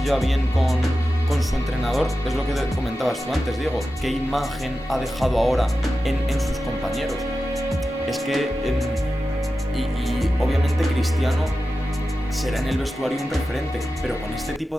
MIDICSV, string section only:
0, 0, Header, 1, 2, 480
1, 0, Start_track
1, 0, Key_signature, 5, "minor"
1, 0, Tempo, 625000
1, 1126, Time_signature, 4, 2, 24, 8
1, 11182, End_track
2, 0, Start_track
2, 0, Title_t, "String section"
2, 0, Program_c, 0, 48
2, 0, Note_on_c, 0, 51, 61
2, 0, Note_on_c, 0, 56, 77
2, 0, Note_on_c, 0, 59, 71
2, 0, Note_on_c, 0, 61, 81
2, 0, Note_on_c, 0, 66, 78
2, 309, Note_off_c, 0, 61, 0
2, 3036, Note_off_c, 0, 51, 0
2, 3045, Note_on_c, 0, 51, 86
2, 3046, Note_off_c, 0, 56, 0
2, 3047, Note_off_c, 0, 59, 0
2, 3169, Note_on_c, 0, 58, 73
2, 3488, Note_on_c, 0, 61, 93
2, 6885, Note_off_c, 0, 66, 0
2, 6886, Note_off_c, 0, 58, 0
2, 6948, Note_on_c, 0, 56, 79
2, 7037, Note_on_c, 0, 59, 94
2, 7650, Note_on_c, 0, 66, 88
2, 8421, Note_off_c, 0, 61, 0
2, 10724, Note_off_c, 0, 56, 0
2, 10727, Note_off_c, 0, 59, 0
2, 10846, Note_on_c, 0, 58, 77
2, 11027, Note_on_c, 0, 61, 79
2, 11182, Note_off_c, 0, 51, 0
2, 11182, Note_off_c, 0, 58, 0
2, 11182, Note_off_c, 0, 61, 0
2, 11182, Note_off_c, 0, 66, 0
2, 11182, End_track
0, 0, End_of_file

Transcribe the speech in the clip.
lleva bien con, con su entrenador, es lo que comentabas tú antes, Diego, ¿qué imagen ha dejado ahora en, en sus compañeros? Es que... em, y, y obviamente Cristiano será en el vestuario un referente, pero con este tipo